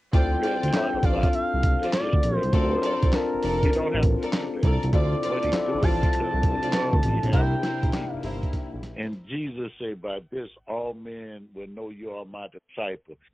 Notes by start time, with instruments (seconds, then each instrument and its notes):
0.13 analog synth bass D2, tine electric piano C4 E4 F4 A4, string section F4 C5 D5, analog synth lead G5, kick, closed hi-hat
0.43 string section F4 C5 D5, closed hi-hat
0.63 analog synth bass D2, closed hi-hat
0.73 tine electric piano C4 D4 F4 A4, snare, clap, closed hi-hat
0.93 analog synth bass A1
1.03 analog synth bass A1, string section F4 C5 D5, analog synth lead F5, kick, closed hi-hat
1.23 kick, closed hi-hat
1.33 analog synth bass C2, analog synth lead F5, closed hi-hat
1.53 analog synth bass C2
1.63 kick, closed hi-hat
1.83 string section F4 C5 D5, closed hi-hat
1.93 analog synth lead D5, snare, clap, closed hi-hat
2.13 analog synth bass D2, kick
2.23 analog synth bass A#1, closed hi-hat
2.37 analog synth lead C5
2.43 analog synth bass C2, closed hi-hat
2.53 analog synth bass D2, tine electric piano C4 D4 F4 A4, string section A4 A#4 D5, analog synth lead C5, kick, closed hi-hat
2.83 string section A4 A#4 D5, closed hi-hat
3.03 analog synth bass C2, kick, closed hi-hat
3.13 tine electric piano C4 D4 F4 A5, analog synth lead A#4, snare, clap, closed hi-hat
3.34 analog synth bass F1
3.43 analog synth bass F1, string section A4 A#4 D5, open hi-hat
3.63 kick, closed hi-hat
3.73 analog synth bass A1, closed hi-hat
3.94 analog synth bass A1
4.03 kick, closed hi-hat
4.23 string section A4 A#4 D5, closed hi-hat
4.33 snare, clap, closed hi-hat
4.63 analog synth bass C2, string section A4 A#4 D5, kick, closed hi-hat
4.83 analog synth bass C2, closed hi-hat
4.93 analog synth bass D2, string section C3 F3 D4 F4 C5 D5, tine electric piano C4 E4 F4 A4, analog synth lead D5, kick, closed hi-hat
5.23 string section F4 C5 D5, closed hi-hat
5.43 analog synth bass D2, closed hi-hat
5.53 tine electric piano C4 E4 F4 A4, snare, clap, closed hi-hat
5.74 analog synth bass A1
5.83 analog synth bass A1, string section F4 C5 D5, analog synth lead A5, kick, open hi-hat
6.03 kick, closed hi-hat
6.13 analog synth bass C2, analog synth lead A5, closed hi-hat
6.34 analog synth bass C2
6.43 kick, closed hi-hat
6.62 string section F4 C5 D5, closed hi-hat
6.73 snare, clap, closed hi-hat
6.93 analog synth bass D2, kick
7.03 analog synth bass A1, closed hi-hat
7.23 analog synth bass A#1, closed hi-hat
7.33 analog synth bass C2, string section A#3 E4 A#4 C5, tine electric piano D4 E4 G4 A#4, analog synth lead G5, kick, closed hi-hat
7.63 string section E4 A#4 C5, snare, closed hi-hat
7.83 analog synth bass A#1, kick, closed hi-hat
7.93 tine electric piano D4 D#4 G4 A#4, snare, clap, closed hi-hat
8.00 tine electric piano E4
8.12 analog synth bass G1, analog synth lead F5
8.23 analog synth bass G1, string section E4 A#4 C5, open hi-hat
8.43 kick, closed hi-hat
8.53 analog synth bass A#1, kick, snare, closed hi-hat
8.74 analog synth bass A#1
8.83 snare, closed hi-hat
9.03 string section E4 A#4 C5, snare, closed hi-hat
9.13 snare, closed hi-hat
9.43 analog synth bass D2, snare, closed hi-hat
9.63 analog synth bass A#1, snare, closed hi-hat